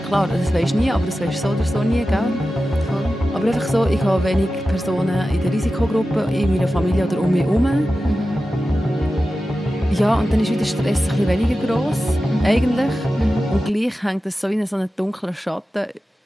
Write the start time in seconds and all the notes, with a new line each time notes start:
Already playing: D#3 G#3 C#4 F#4 C#5
0.14 D#3
0.30 C#3
0.46 D#2
0.62 C#3
0.78 D#2
0.95 D#2
1.27 D#3
1.43 C#3
1.59 D#2
1.75 C#3
1.91 D#2
2.07 D#2
2.40 D#3
2.56 C#3
2.72 D#2
2.88 C#3
3.04 D#2
3.21 D#2
3.53 D#3
3.69 C#3
3.85 D#2
4.01 C#3
4.17 D#2
4.33 D#2
4.66 D#2
4.98 D#3
5.14 C#3
5.30 D#2
5.46 C#3
5.62 D#2
5.78 D#2
6.11 D#3
6.27 C#3
6.43 D#2
6.59 C#3
6.75 D#2
6.91 D#2
7.18 A#4
7.24 D#3
7.40 C#3
7.56 D#2
7.72 C#3
7.88 D#2
8.04 D#2
8.37 D#3
8.53 C#3
8.69 D#2
8.85 C#3
9.01 D#2
9.17 D#2
9.49 D#3
9.66 C#3
9.82 D#2
9.98 C#3
10.14 D#2
10.30 D#2
10.62 D#3
10.79 C#3
10.95 D#2
11.11 C#3
11.27 D#2
11.43 D#2
11.75 D#3
11.91 C#3
12.07 D#2
12.24 C#3
12.40 D#2
12.56 D#2
12.88 D#3
13.04 C#3
13.20 D#2
13.36 C#3
13.53 D#2